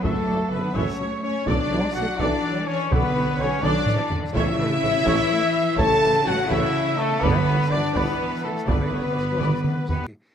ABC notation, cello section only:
X:1
M:6/8
L:1/16
Q:3/8=83
K:Amix
V:1 name="Cello section" clef=bass
F,6 A,6 | F,6 E,6 | D,6 F,2 E,2 D,2 | C,6 E,6 |
C,12 | D,6 E,6 | D,8- D, z B,2 |]